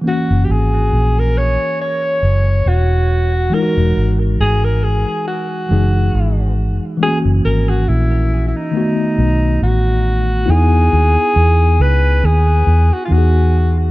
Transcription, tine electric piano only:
X:1
M:4/4
L:1/8
Q:"Swing 16ths" 1/4=69
K:Elyd
V:1 name="Tine electric piano"
[E,A,CF]8 | [E,G,D=F^F]4- [E,G,D=F^F] [E,G,DG]3 | [E,G,A,CF]4 [D,=A,B,F]4 | [K:E] [B,DEG]6 [E,B,DFG]2 |]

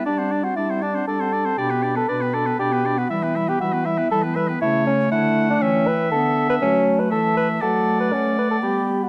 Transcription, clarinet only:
X:1
M:3/4
L:1/16
Q:1/4=119
K:Em
V:1 name="Clarinet"
D C D C D C D C D C D C | D B, D B, D B, D B, D B, D B, | G, B, G, B, G, B, G, B, G, B, G, B, | [K:D] A,12 |
B,4 A,8 | A,8 B,4 |]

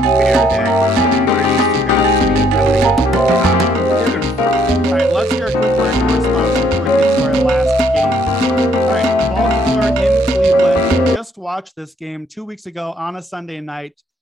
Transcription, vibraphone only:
X:1
M:4/4
L:1/8
Q:1/4=193
K:Fm
V:1 name="Vibraphone"
[Gd=eg]2 [Begb] [Gdg] [Begb] z3 | z8 | [GBdg]2 [Bfgb] [GBdg] [c=egc'] z c B | c e2 z f2 e d |
c =A c3 B A B | B c2 z d3 c- | c =e2 g3 c B | c =e2 z f2 e =d |
d B d4 c B |]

